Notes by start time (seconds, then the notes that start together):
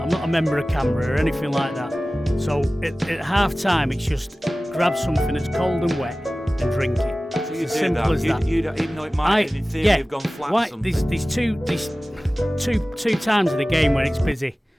Already playing: E1 D3 F#3 A3 G#4 A4 E5 F#5
0.09 snare, closed hi-hat, shaker
0.33 shaker
0.46 E4 C#5, shaker
0.69 kick, shaker
0.80 closed hi-hat, shaker
0.82 F#1 D3 F#3 A3 D4 B4, shaker
1.02 shaker
1.17 kick, shaker
1.19 C#4 A4, shaker
1.53 closed hi-hat, shaker
1.54 E4 C#5, snare, shaker
1.75 shaker
1.90 F4 D5, shaker
2.14 D2
2.26 G1 C3 F3 A3, kick, closed hi-hat, shaker
2.49 shaker
2.63 kick, shaker
2.65 shaker
2.85 shaker
2.99 snare, closed hi-hat, shaker
3.22 shaker
3.36 C3 F3 A3, kick, shaker
3.57 shaker
3.59 shaker
3.69 closed hi-hat, shaker
3.71 A1, shaker
3.91 shaker
4.07 kick, shaker
4.30 shaker
4.42 F4 D5, closed hi-hat, shaker
4.47 snare
4.64 shaker
4.75 D#5
4.80 G4 E5, shaker
5.01 B1, shaker
5.16 E1 D3 F#3 A3 A4 F#5, kick, closed hi-hat, shaker
5.39 shaker
5.52 E5, shaker
5.54 G#4, shaker
5.88 closed hi-hat, shaker
5.89 snare, shaker
6.11 shaker
6.25 E4 C#5, shaker
6.48 kick, shaker
6.58 closed hi-hat, shaker
6.60 F#1 F#4 D5, shaker
6.80 shaker
6.96 G#4 E5, kick, shaker
7.31 A4 F#5, closed hi-hat, shaker
7.36 snare
7.54 shaker
7.68 A4 F5, shaker
7.92 D2
8.05 G1 C3 F3 A3, kick, closed hi-hat, shaker
8.28 shaker
8.41 kick, shaker
8.43 shaker
8.76 snare, closed hi-hat, shaker
8.99 shaker
9.13 kick, shaker
9.36 shaker
9.47 A1, closed hi-hat, shaker
9.70 shaker
9.85 kick, shaker
10.20 closed hi-hat, shaker
10.25 snare
10.42 shaker
10.57 shaker
10.81 B1
10.94 E1 D3 F#3 A3, kick, closed hi-hat, shaker
11.17 shaker
11.30 shaker
11.32 shaker
11.61 B4
11.66 D4 A4, snare, closed hi-hat, shaker
11.89 shaker
12.02 shaker
12.25 kick, shaker
12.37 closed hi-hat, shaker
12.38 F#1 D4 B4, shaker
12.58 shaker
12.74 kick, shaker
12.75 shaker
13.08 closed hi-hat, shaker
13.11 snare, shaker
13.31 shaker
13.46 F#4 D5, shaker
13.70 B1
13.82 E1 A4 E5, kick, closed hi-hat, shaker
14.06 shaker
14.19 D3 F#3, kick, shaker
14.22 A3, shaker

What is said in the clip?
I'm not a member of CAMRA or anything like that. So at, at half time, it's just grab something that's cold and wet and drink it. so you it's do as simple that. as You'd, that. you'd- even though it might, in theory, yeah, have gone flat why, or something. There's, there's two, these two, two times of the game when it's busy